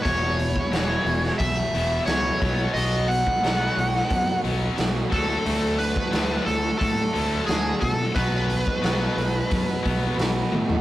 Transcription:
<<
  \new Staff \with { instrumentName = "Lead electric guitar" } { \time 4/4 \key b \mixolydian \tempo 4 = 89 cis''2 e''4 cis''4 | dis''8 fis''2 r4 a'8~ | a'8 b'4 a'8 a'4 gis'8 a'8 | b'2.~ b'8 r8 | }
  \new Staff \with { instrumentName = "Steel-string acoustic guitar" } { \time 4/4 \key b \mixolydian <e, b, e b e' fis'>8. <e b e' fis'>16 <e, b, e b e' fis'>8 <e b e' fis'>16 <e b e' fis'>8 <e b e' fis'>16 <e b e' fis'>8 <e, b, e b e' fis'>8 <fis b dis' fis'>16 <b dis' fis'>16 | <b, fis b dis' fis'>8. <b dis' fis'>16 <b, fis b dis' fis'>8 <fis b dis' fis'>16 <b dis' fis'>8 <b dis' fis'>16 <fis b dis' fis'>8 <b, fis b dis' fis'>8 <fis a d' fis'>16 <a d' fis'>16 | <d fis a d' fis'>8. <a d' fis'>16 <d fis a d' fis'>8 <fis a d'>16 <a d' fis'>8 <a d' fis'>16 <fis a d' fis'>8 <d fis a d' fis'>8 <fis a d' fis'>16 <a d' fis'>16 | <b, fis b dis' fis'>8. <b dis' fis'>16 <b, fis b dis' fis'>8 <fis b dis' fis'>16 <b dis' fis'>8 <b dis' fis'>16 <fis b dis' fis'>8 <b, fis b dis' fis'>8 <fis b dis' fis'>16 <b dis' fis'>16 | }
  \new Staff \with { instrumentName = "Distorted electric guitar" } { \clef bass \time 4/4 \key b \mixolydian <e, b, e>2.~ <e, b, e>8 <b, fis b>8~ | <b, fis b>2.~ <b, fis b>8 <d a d'>8~ | <d a d'>2.~ <d a d'>8 r8 | <b, fis b>1 | }
  \new Staff \with { instrumentName = "Distorted electric guitar" } { \clef bass \time 4/4 \key b \mixolydian <e, b, e>8 <e, b,>8 <e, b, e>8 <e, b,>8 <e, b,>8 <e, b, e>8 <e, b,>8 <b, fis b>8 | <b, fis b>8 <b, fis>8 <b, fis b>8 <b, fis>8 <b, fis>8 <b, fis b>8 <b, fis>8 <d fis a>8 | <d fis a>8 <d fis>8 <d fis a>8 <d fis>8 <d fis>8 <d fis a>8 <d fis>8 <d fis>8 | <b, fis b>8 <b, fis>8 <b, fis b>8 <b, fis>8 <b, fis>8 <b, fis b>8 <b, fis>8 <b, fis>8 | }
  \new Staff \with { instrumentName = "Fingered electric bass" } { \clef bass \time 4/4 \key b \mixolydian e,,4 e,,8 e,,8 b,,8 e,,8 cis,8 b,,8 | b,,4 b,,8 b,,8 fis,8 b,,8 b,,8 d,8 | d,4 d,8 d,8 a,8 d,8 d,8 b,8 | b,,4 b,,8 b,,8 fis,8 b,,8 b,,8 a,8 | }
  \new DrumStaff \with { instrumentName = "Drums" } \drummode { \time 4/4 <hho bd>8 hho16 bd16 <hho sn>8 hho16 sn16 <hho bd>8 hho8 <hho sn>8 <hho bd>8 | hho8 hho16 bd16 <hho sn>8 hho16 sn16 <hho bd>8 hho8 <hho sn>8 <hho bd>8 | hho8 hho16 bd16 <hho sn>8 hho8 <hho bd>8 hho8 <hho sn>8 <hho bd>8 | <hho bd>8 hho16 bd16 <hho sn>8 hho8 <hho bd>8 <hho bd>8 <hho sn>8 tommh16 tomfh16 | }
>>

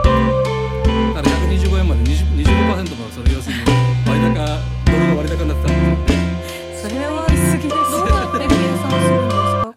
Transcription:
<<
  \new Staff \with { instrumentName = "Clean electric guitar" } { \time 12/8 \key a \minor \tempo 4. = 50 c''8 a'2 r2. r8 | r2. r8 d''4. c''8 d''8 | }
  \new Staff \with { instrumentName = "Horn section" } { \time 12/8 \key a \minor r1. | <e' f' c''>1. | }
  \new Staff \with { instrumentName = "Clean electric guitar" } { \time 12/8 \key a \minor <a c' g' b'>8 r8 <a c' g' b'>8 <c' g' b'>8 r4 <a c' g' b'>8 r4 <c' g' b'>8 <a c' g' b'>8 r8 | <d f c' e'>8 r8 <d f c' e'>8 <f c' e'>8 r4 <d f c' e'>8 r4 <f c' e'>8 <d f c' e'>8 r8 | }
  \new Staff \with { instrumentName = "Upright bass" } { \clef bass \time 12/8 \key a \minor c,4. d,4. e,4. b,,4. | d,4. e,4. f,4. g,4. | }
  \new DrumStaff \with { instrumentName = "Drums" } \drummode { \time 12/8 <bd cymr>8 cymr8 <bd cymr>8 <cymr sn>8 cymr8 cymr8 <bd cymr>8 cymr8 <bd cymr sn>8 <cymr sn>8 cymr8 cymr8 | <bd cymr>8 cymr8 cymr8 <cymr sn>8 cymr8 cymr8 <bd cymr>8 cymr8 <bd cymr sn>8 <cymr sn>8 cymr8 cymr8 | }
>>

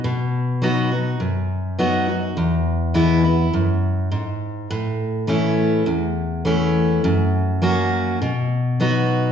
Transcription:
\new Staff \with { instrumentName = "Steel-string acoustic guitar" } { \time 4/4 \key b \mixolydian \tempo 4 = 103 << { r4 <fis b dis' fis'>8 <dis' fis'>8 r4 <fis b dis' fis'>8 <dis' fis'>8 | r4 <e gis b e'>8 <b e'>8 r2 | r4 <e a cis' e'>4 r4 <e a cis' e'>4 | r4 <fis ais cis' fis'>4 r4 <fis b dis' fis'>4 | } \\ { b,2 fis,2 | e,2 fis,4 gis,4 | a,2 e,2 | fis,2 b,2 | } >> }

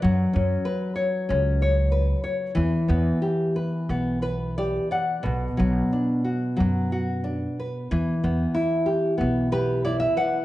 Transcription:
<<
  \new Staff \with { instrumentName = "Nylon-string guitar" } { \time 4/4 \key e \dorian \tempo 4 = 93 << { r1 | r2 r8 b'8 d''8 fis''8 | r1 | r2 r8 b'8 d''16 e''16 fis''8 | } \\ { fis8 cis'8 b'8 cis''8 cis'8 cis''8 b'8 cis''8 | e8 b8 g'8 b'8 b8 b'8 g'8 d''8 | b,8 fis8 d'8 fis'8 fis8 fis'8 d'8 b'8 | e8 b8 e'8 g'8 b8 g'8 e'8 b'8 | } >> }
  \new Staff \with { instrumentName = "Upright bass" } { \clef bass \time 4/4 \key e \dorian fis,8 fis,8 r4 cis,2 | e,8 e,8 r4 b,,2 | b,,8 b,,8 r4 fis,2 | e,8 e,8 r4 b,,2 | }
>>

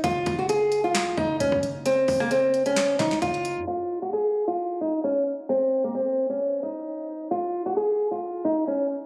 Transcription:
<<
  \new Staff \with { instrumentName = "Steel-string acoustic guitar" } { \time 4/4 \key ges \lydian \tempo 4 = 132 f'8. ges'16 aes'8. f'8. ees'8 des'8 r8 | c'8. bes16 c'8. des'8. ees'8 f'4 | f'8. ges'16 aes'8. f'8. ees'8 des'8 r8 | c'8. bes16 c'8. des'8. ees'4. |
f'8. ges'16 aes'8. f'8. ees'8 des'8 r8 | }
  \new Staff \with { instrumentName = "808-style bass" } { \clef bass \time 4/4 \key ges \lydian ges,,8 ges,,4. bes,,8 ges,,8 des,16 ges,16 ges,,8~ | ges,,8 ges,,2 des,8 ges,,8. ges,16 | r1 | r1 |
r1 | }
  \new DrumStaff \with { instrumentName = "Drums" } \drummode { \time 4/4 <hh bd>8 <hh bd>8 hh8 hh8 <hc hh sn>8 bd8 hh16 bd16 hh8 | hh8 <hho bd>16 ss16 hh8 hh16 hh16 <hc hh sn>8 <hc bd sn>16 sn16 <hh bd>16 hh16 hh8 | r4 r4 r4 r4 | r4 r4 r4 r4 |
r4 r4 r4 r4 | }
>>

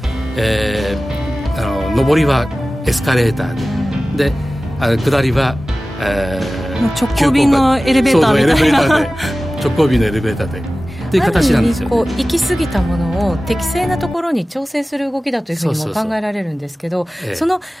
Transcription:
<<
  \new Staff \with { instrumentName = "Cello" } { \time 4/4 \key c \lydian \tempo 4 = 85 c'4 d'4 e'4. d'8 | c'2 bes4. r8 | r8 cis'4 e'4 r8 g'8. fis'16 | e'4 d'4 c'4. r8 |
r8 b4 c'4. e'8 d'8 | }
  \new Staff \with { instrumentName = "Clean electric guitar" } { \clef bass \time 4/4 \key c \lydian <c e g>8 <c e>8 <c e>8 <c e g>8 <c e>8 <c e>8 <c e>8 <c e>8 | <g, d g>8 <g, d>8 <g, d>8 <g, d g>8 <g, d>8 <g, d>8 <g, d>8 <g, d>8 | <a, e a>8 <a, e>8 <a, e>8 <a, e a>8 <a, e>8 <a, e>8 <a, e>8 <a, e>8 | <f, c f>8 <f, c>8 <f, c>8 <f, c f>8 <f, c>8 <f, c>8 <f, c>8 <f, c>8 |
<c e g>8 <c e>8 <c e>8 <c e g>8 <c e>8 <c e>8 <c e>8 <c e>8 | }
  \new Staff \with { instrumentName = "Distorted electric guitar" } { \clef bass \time 4/4 \key c \lydian <c g c'>8 <c g>8 <c g>8 <c g c'>8 <c g>8 <c g>8 <c g>8 <c g>8 | <g, d g>8 <g, d>8 <g, d>8 <g, d g>8 <g, d>8 <g, d>8 <g, d>8 <g, d>8 | <a, e a>8 <a, e>8 <a, e>8 <a, e a>8 <a, e>8 <a, e>8 <a, e>8 <a, e>8 | <f, c f>8 <f, c>8 <f, c>8 <f, c f>8 <f, c>8 <f, c>8 <f, c>8 <f, c>8 |
<c g c'>8 <c g>8 <c g>8 <c g c'>8 <c g>8 <c g>8 <c g>8 <c g>8 | }
  \new Staff \with { instrumentName = "Overdriven electric guitar" } { \clef bass \time 4/4 \key c \lydian r1 | r1 | <a, e a>8 <a, e>8 <a, e>8 <a, e a>8 <a, e>8 <a, e>8 <a, e>8 <a, e>8 | <f, c f>8 <f, c>8 <f, c>8 <f, c f>8 <f, c>8 <f, c>8 <f, c>8 <f, c>8 |
<c g c'>8 <c g>8 <c g>8 <c g c'>8 <c g>8 <c g>8 <c g>8 <c g>8 | }
  \new Staff \with { instrumentName = "Picked electric bass" } { \clef bass \time 4/4 \key c \lydian c,8 c,8 c,8 c,8 c,8 c,8 c,8 c8 | g,,8 g,,8 g,,8 g,,8 g,,8 g,,8 g,,8 e,,8 | a,,8 a,,8 a,,8 a,,8 a,,8 a,,8 a,,8 fis,,8 | f,,8 f,,8 f,,8 f,,8 f,,8 f,,8 f,,8 d,8 |
c,8 c,8 c,8 c,8 c,8 c,8 c,8 fis,,8 | }
  \new DrumStaff \with { instrumentName = "Drums" } \drummode { \time 4/4 <bd tomfh>4 sn16 tomfh16 <tomfh toml>8 <bd tomfh>8 tomfh16 tomfh16 r8 <tomfh toml>8 | <bd tomfh>8. toml16 sn16 tomfh16 <tomfh toml>8 <bd tomfh>8 tomfh16 tomfh16 <sn toml>16 tomfh16 <bd tomfh>8 | <bd tomfh>4 sn16 tomfh16 <tomfh toml>8 <bd tomfh>8 tomfh16 tomfh16 r8 <tomfh toml>8 | <bd tomfh>4 sn16 tomfh16 <tomfh toml>8 <bd tomfh>8 tomfh16 tomfh16 r8 <tomfh toml>8 |
<bd tomfh>4 sn16 tomfh16 <tomfh toml>8 <bd tomfh>8 tomfh16 tomfh16 r8 <tomfh toml>8 | }
>>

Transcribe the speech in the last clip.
えー、あの上りはエスカレーターで、うん、であ下りは、えー、もう直行便のエレベーターみたいな。直行便のエレベーターで、 っていう形なんですよ、ね、こう行き過ぎたものを適正なところに調整する動きだというふうにも考えられるんですけど、その